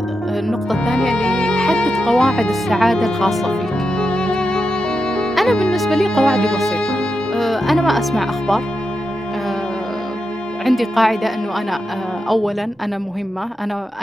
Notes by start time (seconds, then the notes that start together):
Already playing: C#2 G#2 G#3 F4 F#4
0.22 F4
0.48 G#3
0.71 C#2 F3 A#4
0.99 G#4
1.22 F#3 F#4
1.48 G#4
1.70 G#3 F4
1.97 G#4
2.21 G#2 F3 G#4
2.45 G#4
2.68 F4
2.95 G#4
3.19 G#3
3.45 G#4
3.70 C#2 F#3 F#4
3.97 G#4
4.25 G#3 F#4
4.55 G#4
4.84 A#3 D#4
5.15 G#4
5.46 G#2 G#3 G#4
5.80 G#4
6.15 D#4
6.50 G#4
6.88 C4
7.26 G#4
7.61 C#2 G#3 F4
7.68 C#3
7.75 C#4
7.82 F4
7.89 G#4
7.96 F5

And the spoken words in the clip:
آه، النقطة الثانية اللي حدد قواعد السعادة الخاصة فيك. أنا بالنسبة لي قواعدي بسيطة. أنا ما أسمع أخبار. عندي قاعدة أنه أنا أولا أنا مهمة أنا